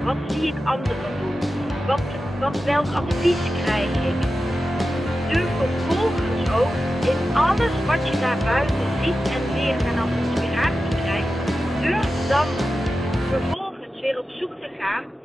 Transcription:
Already playing: D3 F3 A3 D4
0.01 D2
0.29 D2, snare, open hi-hat
0.84 G1 G2 D3 F3 B3 D4, kick, open hi-hat
1.14 G1
1.41 G1, snare, open hi-hat
1.70 G2 D3 F3 B3 D4, kick
1.98 G1, kick, open hi-hat
2.26 G1
2.53 G1, snare, open hi-hat
2.84 G1, snare
2.97 floor tom
3.09 F1 F3 A3 C4 F4, kick, crash
3.38 F1 A3 C4 F4
3.54 snare
3.66 C2 F3 A3 C4 F4, snare, open hi-hat
3.94 F1 A3 C4 F4, kick
4.22 C2 F3 A3 C4 F4, kick, open hi-hat
4.50 F1 A3 C4 F4
4.78 F1 F3 A3 C4 F4, snare, open hi-hat
5.06 F1 A3 C4 F4
5.34 A1 F3 A3 C4 F4, kick, open hi-hat
5.62 F1 A3 C4 F4
5.78 snare
5.89 F1 F3 A3 C4 F4, snare, open hi-hat
6.16 F1 A3 C4 F4, kick
6.44 F1 F3 A3 C4 F4, kick, open hi-hat
6.73 F1 A3 C4 F4
7.01 F1 F3 A3 C4 F4, snare, open hi-hat
7.29 B1 A3 C4 F4
7.57 C2 C3 E3 G3 C4 E4, kick, open hi-hat
7.84 C2 G3 C4 E4
8.00 snare
8.13 G2 E3 G3 C4 E4, snare, open hi-hat
8.40 C2 G3 C4 E4, kick
8.68 G2 C3 E3 G3 C4 E4, kick, open hi-hat
8.96 C2 G3 C4 E4
9.23 C2 E3 G3 C4 E4, snare, open hi-hat
9.51 D#2 G3 C4 E4
9.79 E1 E3 G3 B3 E4, kick, open hi-hat
10.07 E1 G3 B3 E4
10.23 snare
10.35 E1 E3 G3 B3 E4, snare, open hi-hat
10.62 E1 G3 B3 E4, kick
10.91 E1 E3 G3 B3 E4, kick, open hi-hat
11.19 E1 G3 B3 E4
11.47 E1 E3 G3 B3 E4, snare, open hi-hat
11.75 D2 G3 B3 E4
12.03 F1 F3 A3 C4 F4, kick, crash
12.31 F1 A3 C4 F4
12.58 C2 F3 A3 C4 F4, snare, open hi-hat
12.86 F1 A3 C4 F4, kick
13.13 C2 F3 A3 C4 F4, kick, open hi-hat
13.40 F1 A3 C4 F4

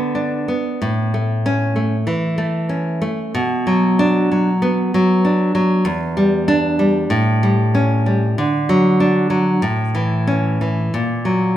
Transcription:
Already playing: D3 B3
0.15 D4
0.48 B3
0.82 A2
1.14 A3
1.46 C#4
1.76 A3
2.07 E3
2.38 A3
2.69 C#4
3.02 A3
3.35 B2
3.67 F#3
3.99 D4
4.32 F#3
4.62 B3
4.94 F#3
5.25 D4
5.55 F#3
5.85 E2
6.17 G3
6.48 D4
6.79 G3
7.10 A2
7.43 G3
7.75 C#4
8.06 G3
8.38 D3
8.69 F#3
9.00 D4
9.30 F#3
9.62 A2
9.95 E3
10.27 C#4
10.61 E3
10.94 A#2
11.25 F#3

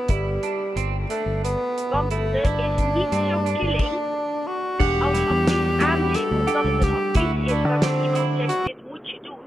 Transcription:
Already playing: B3
0.08 G1 G3 E4, kick, closed hi-hat
0.43 D4, closed hi-hat
0.76 G1 C4, closed hi-hat
1.10 A3 D4, closed hi-hat
1.26 G1
1.44 B3, closed hi-hat
1.78 closed hi-hat
1.94 G1
2.11 A3 E4, closed hi-hat
2.44 G1 D4 E4, kick, closed hi-hat
2.78 D4, kick, closed hi-hat
3.12 G2 C4, closed hi-hat
3.46 D4, closed hi-hat
3.62 G1
3.79 D4, kick, crash
4.47 F#4
4.79 E1 G3 D4 G4 F#5, kick, crash
5.14 E4, snare, closed hi-hat
5.30 E2
5.47 D4, snare, closed hi-hat
5.80 G3 D4 E4 F#4, closed hi-hat
5.96 G3 D4 F#4
6.14 A4, snare, closed hi-hat
6.31 D2
6.47 G3 D4 G4 F#5, closed hi-hat
6.64 C#2
6.82 G4, kick, snare, closed hi-hat
7.15 D2 E4 F#4, kick, closed hi-hat
7.48 D4 E4, closed hi-hat
7.65 D3
7.82 C4 D4, snare, closed hi-hat
8.15 E4, closed hi-hat
8.49 F#4, closed hi-hat

